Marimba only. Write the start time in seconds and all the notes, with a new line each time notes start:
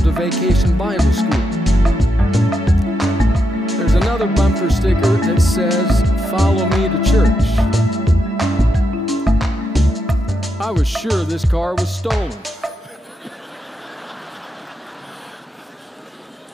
0.17 F#3
0.32 B3
0.66 F#3
0.84 E4
0.99 A3
1.18 A3
1.52 E3
1.85 E4
2.19 G3
2.34 C#4
2.68 G3
2.87 E4
3.02 C#4
3.20 A3
3.54 A3
4.21 G3
4.36 C#4
4.70 G3
4.89 E4
5.04 C#4
5.22 A3
5.56 A3
6.23 G3
6.39 C#4
6.72 G3
6.91 E4
7.06 C#4
7.25 A3
7.58 A3
8.26 G3
8.41 C#4
8.75 G3
8.93 E4
9.09 C#4
9.27 A3
9.61 A3